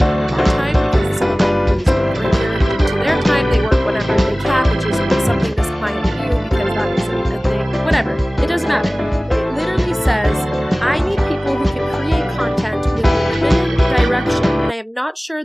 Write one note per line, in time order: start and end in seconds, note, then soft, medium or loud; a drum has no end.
0.00 0.24 D2 loud
0.00 0.71 D3 medium
0.00 0.71 E3 medium
0.00 0.72 F#3 medium
0.00 0.24 A3 medium
0.00 0.72 C4 medium
0.00 0.24 D4 medium
0.00 1.18 F#4 medium
0.00 0.24 F#4 medium
0.00 1.18 A4 medium
0.00 0.24 C5 medium
0.00 kick loud
0.00 ride medium
0.00 tambourine medium
0.28 0.44 C2 medium
0.28 ride medium
0.28 tambourine medium
0.39 0.57 A3 medium
0.39 0.57 D4 medium
0.39 0.57 F#4 medium
0.39 0.56 C5 loud
0.46 0.86 A1 medium
0.46 kick medium
0.46 snare loud
0.46 clap medium
0.46 ride medium
0.46 tambourine medium
0.74 0.93 A3 medium
0.74 0.93 D4 medium
0.74 0.94 F#4 medium
0.74 0.93 C5 medium
0.74 kick loud
0.74 ride medium
0.74 tambourine medium
0.93 1.17 G1 loud
0.93 1.63 G2 medium
0.93 1.27 F3 medium
0.93 1.27 A3 medium
0.93 1.28 B3 medium
0.93 kick loud
0.93 ride medium
0.93 tambourine medium
1.20 1.36 F1 medium
1.20 1.32 G3 medium
1.20 1.32 D4 medium
1.20 1.31 F4 medium
1.20 1.31 B4 loud
1.20 ride medium
1.20 tambourine medium
1.39 1.79 F#1 loud
1.39 1.70 G3 medium
1.39 1.70 D4 medium
1.39 1.70 F4 medium
1.39 1.70 B4 loud
1.39 snare loud
1.39 clap medium
1.39 ride medium
1.39 tambourine loud
1.67 kick medium
1.67 ride medium
1.67 tambourine medium
1.78 snare soft
1.84 2.10 G1 loud
1.84 2.57 G2 medium
1.84 2.74 E3 medium
1.84 2.75 G3 medium
1.84 2.10 G3 medium
1.84 2.75 C4 medium
1.84 2.10 C4 medium
1.84 2.10 E4 medium
1.84 2.10 C5 loud
1.84 kick loud
1.84 ride medium
1.84 tambourine medium
2.14 2.30 B1 loud
2.14 2.33 A4 medium
2.14 ride medium
2.14 tambourine medium
2.24 2.42 G3 medium
2.24 2.42 C4 medium
2.24 2.42 E4 medium
2.24 2.42 C5 medium
2.32 2.72 A1 medium
2.32 2.76 E4 medium
2.32 2.76 G4 medium
2.32 2.81 B4 loud
2.32 kick medium
2.32 snare loud
2.32 clap medium
2.32 ride medium
2.32 tambourine loud
2.60 2.79 G3 medium
2.60 2.79 C4 medium
2.60 2.79 E4 medium
2.60 2.79 C5 medium
2.60 kick loud
2.60 ride medium
2.60 tambourine medium
2.78 3.03 G1 loud
2.78 3.49 G2 medium
2.78 3.67 D3 medium
2.78 3.68 G3 medium
2.78 3.24 B3 medium
2.78 3.26 G4 medium
2.78 2.93 C5 loud
2.78 kick loud
2.78 ride medium
2.78 tambourine medium
3.06 3.22 F1 medium
3.06 3.17 G3 medium
3.06 3.17 B3 medium
3.06 3.17 D4 medium
3.06 3.26 A4 medium
3.06 3.17 B4 medium
3.06 ride medium
3.06 tambourine medium
3.25 3.64 B1 medium
3.25 3.55 G3 medium
3.25 3.55 B3 medium
3.25 3.68 B3 medium
3.25 3.55 D4 medium
3.25 3.68 D4 medium
3.25 3.73 G4 medium
3.25 3.55 B4 loud
3.25 snare loud
3.25 clap medium
3.25 ride medium
3.25 tambourine medium
3.53 kick medium
3.53 ride medium
3.53 tambourine medium
3.71 3.95 C2 loud
3.71 4.42 C3 medium
3.71 3.94 G3 medium
3.71 3.94 C4 medium
3.71 4.45 C4 medium
3.71 3.94 E4 medium
3.71 4.44 E4 medium
3.71 4.11 G4 medium
3.71 3.94 C5 medium
3.71 kick loud
3.71 ride medium
3.71 tambourine medium
3.98 4.14 A1 medium
3.98 snare soft
3.98 ride medium
3.98 tambourine medium
4.08 4.27 G3 medium
4.08 4.27 C4 medium
4.08 4.27 E4 medium
4.08 4.27 A4 medium
4.08 4.37 B4 loud
4.18 4.57 G1 loud
4.18 kick medium
4.18 snare loud
4.18 clap medium
4.18 ride medium
4.18 tambourine loud
4.38 4.46 B4 medium
4.45 5.53 E3 soft
4.45 4.67 G3 medium
4.45 5.53 G3 soft
4.45 4.67 C4 medium
4.45 5.53 C4 medium
4.45 4.67 E4 medium
4.45 5.35 E4 medium
4.45 5.35 G4 medium
4.45 5.07 C5 loud
4.45 4.67 D5 medium
4.45 ride medium
4.45 tambourine medium
4.65 4.88 A1 medium
4.65 kick loud
4.65 ride medium
4.65 tambourine medium
4.91 5.08 G1 medium
4.91 5.03 G3 medium
4.91 5.03 C4 medium
4.91 5.02 E4 medium
4.91 5.02 B4 medium
4.91 ride medium
4.91 tambourine medium
5.11 5.50 C#2 loud
5.11 5.40 G3 loud
5.11 5.41 C4 medium
5.11 5.41 E4 medium
5.11 5.41 C5 loud
5.11 snare medium
5.11 clap medium
5.11 tambourine medium
5.27 mid tom medium
5.40 snare loud
5.40 tambourine medium
5.57 5.97 D2 medium
5.57 6.28 D3 medium
5.57 6.28 F3 soft
5.57 6.28 A3 soft
5.57 5.73 A3 medium
5.57 6.05 D4 medium
5.57 5.73 D4 medium
5.57 5.73 F4 medium
5.57 7.42 A4 medium
5.57 5.73 D5 medium
5.57 6.50 D5 medium
5.57 7.42 F5 medium
5.57 6.50 A5 medium
5.57 kick medium
5.57 crash medium
5.85 6.00 A3 medium
5.85 6.01 D4 medium
5.85 6.00 F4 medium
5.85 6.05 A4 medium
5.85 6.00 D5 medium
5.85 closed hi-hat medium
6.04 6.44 A1 medium
6.04 6.49 D4 medium
6.04 6.49 F4 medium
6.04 6.49 B4 medium
6.04 kick medium
6.04 snare medium
6.04 closed hi-hat medium
6.19 6.38 A3 medium
6.19 6.39 D4 soft
6.19 6.39 F4 soft
6.19 6.39 E5 medium
6.32 kick loud
6.32 closed hi-hat medium
6.50 6.90 G1 medium
6.50 7.21 G2 medium
6.50 7.23 F3 medium
6.50 6.66 G3 medium
6.50 7.23 A3 soft
6.50 6.66 C4 medium
6.50 6.80 C4 medium
6.50 6.66 F4 medium
6.50 6.80 F4 medium
6.50 6.66 A4 medium
6.50 6.80 A4 medium
6.50 8.35 C5 medium
6.50 6.81 C5 loud
6.50 8.35 G5 medium
6.50 kick medium
6.50 closed hi-hat medium
6.79 6.94 G3 medium
6.79 6.94 C4 medium
6.79 7.41 C4 medium
6.79 6.94 F4 medium
6.79 7.28 F4 medium
6.79 7.28 A4 medium
6.79 6.94 C5 medium
6.79 closed hi-hat medium
6.97 7.21 A#1 medium
6.97 snare loud
6.97 closed hi-hat medium
7.12 7.32 G3 medium
7.12 7.32 C4 soft
7.12 7.32 F4 medium
7.12 7.32 C5 medium
7.25 7.41 B1 medium
7.25 7.44 F4 medium
7.25 kick medium
7.25 closed hi-hat medium
7.44 7.84 C2 medium
7.44 8.15 C3 medium
7.44 7.79 E3 soft
7.44 7.60 G3 medium
7.44 7.92 G3 medium
7.44 7.60 C4 medium
7.44 7.60 E4 medium
7.44 8.36 G4 medium
7.44 7.60 C5 medium
7.44 10.21 E5 medium
7.44 kick medium
7.44 closed hi-hat medium
7.48 7.91 C4 medium
7.48 7.92 E4 medium
7.73 7.88 G3 medium
7.73 7.88 C4 medium
7.73 7.88 E4 medium
7.73 7.88 D5 medium
7.73 snare soft
7.73 closed hi-hat medium
7.91 8.14 D2 medium
7.91 8.81 G3 soft
7.91 8.81 C4 soft
7.91 8.81 E4 medium
7.91 kick medium
7.91 snare medium
7.91 closed hi-hat medium
8.06 8.25 G3 medium
8.06 8.25 C4 medium
8.06 8.25 E4 medium
8.06 8.25 C5 medium
8.19 8.35 C2 medium
8.19 kick medium
8.19 closed hi-hat medium
8.37 8.65 E2 medium
8.37 9.09 D3 medium
8.37 9.08 E3 medium
8.37 8.53 G#3 medium
8.37 9.09 G#3 soft
8.37 9.10 B3 medium
8.37 8.53 D4 medium
8.37 8.53 E4 medium
8.37 9.30 B4 medium
8.37 8.53 B4 medium
8.37 9.30 D5 medium
8.37 9.30 G#5 medium
8.37 kick medium
8.37 closed hi-hat medium
8.65 8.81 D2 medium
8.65 8.81 G#3 medium
8.65 8.81 D4 medium
8.65 8.81 E4 medium
8.65 8.81 G#4 medium
8.65 closed hi-hat medium
8.84 9.08 G1 medium
8.84 snare loud
8.84 closed hi-hat medium
8.99 9.19 G#3 medium
8.99 9.19 D4 medium
8.99 9.19 E4 medium
8.99 9.19 D5 medium
9.12 9.28 G#1 medium
9.12 kick medium
9.12 closed hi-hat medium
9.30 9.71 A1 medium
9.30 10.02 A2 medium
9.30 9.65 E3 soft
9.30 9.46 A3 medium
9.30 9.66 A3 soft
9.30 9.46 C4 medium
9.30 10.24 C4 medium
9.30 9.66 C4 medium
9.30 9.46 E4 medium
9.30 10.24 A4 medium
9.30 9.46 C5 medium
9.30 10.23 A5 medium
9.30 kick medium
9.30 closed hi-hat medium
9.58 9.74 A3 medium
9.58 9.74 C4 medium
9.58 9.74 E4 medium
9.58 9.79 A4 medium
9.58 9.74 B4 medium
9.58 snare soft
9.58 closed hi-hat medium
9.77 10.01 B1 medium
9.77 10.22 E4 medium
9.77 10.27 B4 medium
9.77 kick medium
9.77 snare medium
9.77 closed hi-hat medium
9.91 10.11 A3 medium
9.91 10.11 C4 soft
9.91 10.11 E4 medium
9.91 10.11 A4 medium
10.05 10.21 C2 medium
10.05 kick medium
10.05 closed hi-hat medium
10.23 10.64 D2 medium
10.23 10.95 D3 medium
10.23 10.95 E3 medium
10.23 10.96 F#3 soft
10.23 10.40 A3 medium
10.23 10.96 C4 medium
10.23 10.39 D4 medium
10.23 10.39 F#4 medium
10.23 10.99 F#4 medium
10.23 10.53 A4 medium
10.23 10.40 C5 medium
10.23 11.17 C5 medium
10.23 10.54 C5 loud
10.23 11.16 D5 soft
10.23 11.17 F#5 soft
10.23 11.17 A5 medium
10.23 kick medium
10.23 closed hi-hat medium
10.51 10.67 A3 soft
10.51 10.67 D4 medium
10.51 10.68 F#4 soft
10.51 10.73 A4 medium
10.51 10.68 C5 medium
10.51 closed hi-hat medium
10.71 10.95 F1 medium
10.71 11.01 G4 medium
10.71 snare loud
10.71 closed hi-hat medium
10.85 11.05 A3 medium
10.85 11.05 D4 medium
10.85 11.05 F#4 medium
10.85 11.05 C5 medium
10.99 11.15 F#1 medium
10.99 11.19 F#4 medium
10.99 kick medium
10.99 closed hi-hat medium
11.09 snare soft
11.16 11.58 G1 medium
11.16 11.88 G2 medium
11.16 13.00 D3 soft
11.16 11.65 G3 medium
11.16 11.33 B3 medium
11.16 11.64 B3 medium
11.16 11.33 D4 medium
11.16 11.65 E4 medium
11.16 11.33 G4 medium
11.16 13.02 B4 medium
11.16 13.02 D5 medium
11.16 11.33 D5 medium
11.16 13.02 G5 medium
11.16 13.02 B5 medium
11.16 kick medium
11.16 closed hi-hat medium
11.45 11.61 B3 medium
11.45 11.61 D4 medium
11.45 11.61 G4 medium
11.45 11.61 B4 medium
11.45 closed hi-hat medium
11.64 11.88 F1 medium
11.64 12.55 G3 soft
11.64 12.54 B3 soft
11.64 12.55 E4 medium
11.64 kick medium
11.64 snare medium
11.64 closed hi-hat medium
11.79 11.99 B3 medium
11.79 11.99 D4 medium
11.79 11.99 G4 medium
11.79 11.99 D5 medium
11.93 12.09 G1 medium
11.93 closed hi-hat medium
12.12 12.51 B1 medium
12.12 12.27 B3 medium
12.12 12.27 D4 medium
12.12 12.27 G4 medium
12.12 12.27 F5 medium
12.12 kick medium
12.12 closed hi-hat medium
12.38 12.54 B3 medium
12.38 12.54 D4 medium
12.38 12.54 G4 medium
12.38 12.55 D5 medium
12.38 closed hi-hat medium
12.57 12.81 E1 medium
12.57 snare loud
12.57 closed hi-hat medium
12.73 12.92 B3 medium
12.73 12.92 D4 medium
12.73 12.92 G4 medium
12.73 12.92 D5 medium
12.85 13.01 D#1 medium
12.85 kick medium
12.85 closed hi-hat medium
12.95 snare soft
13.03 13.29 E1 loud
13.03 13.74 E3 medium
13.03 13.38 G3 medium
13.03 13.39 B3 medium
13.03 13.27 E4 medium
13.03 13.39 E4 medium
13.03 13.27 G4 medium
13.03 13.27 B4 loud
13.03 kick loud
13.03 crash medium
13.03 tambourine medium
13.33 13.49 G1 medium
13.33 13.41 B4 medium
13.33 ride medium
13.33 tambourine medium
13.41 13.60 E4 medium
13.41 13.60 G4 medium
13.41 13.60 B4 medium
13.51 13.90 B1 medium
13.51 13.94 E4 medium
13.51 13.95 G4 medium
13.51 13.99 C#5 loud
13.51 kick medium
13.51 snare loud
13.51 clap loud
13.51 ride medium
13.51 tambourine medium
13.79 13.98 E4 medium
13.79 13.98 G4 medium
13.79 13.98 B4 medium
13.79 kick loud
13.79 ride medium
13.79 tambourine medium
13.97 14.22 A1 loud
13.97 14.68 A2 medium
13.97 14.31 G3 medium
13.97 14.31 B3 medium
13.97 14.23 D4 medium
13.97 14.24 G4 medium
13.97 14.24 B4 medium
13.97 14.08 D5 loud
13.97 kick loud
13.97 ride medium
13.97 tambourine medium
14.16 14.25 C#5 medium
14.25 14.42 E1 medium
14.25 14.37 A3 medium
14.25 14.72 D4 medium
14.25 14.36 D4 medium
14.25 14.36 E4 medium
14.25 14.72 G4 medium
14.25 14.37 G4 medium
14.25 14.72 B4 loud
14.25 14.37 B4 medium
14.25 ride medium
14.25 tambourine medium
14.43 14.72 C#2 medium
14.43 14.72 A3 medium
14.43 14.72 D4 medium
14.43 14.72 E4 medium
14.43 14.72 G4 medium
14.43 14.72 B4 medium
14.43 snare loud
14.43 clap loud
14.43 ride medium
14.43 tambourine medium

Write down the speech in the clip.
Our time, because some of my employees work earlier due to their time. They work whenever they can, which is something this client knew because that is a, thing. Whatever. It doesn't matter. It literally says, I need people who can create content with limited direction, and I am not sure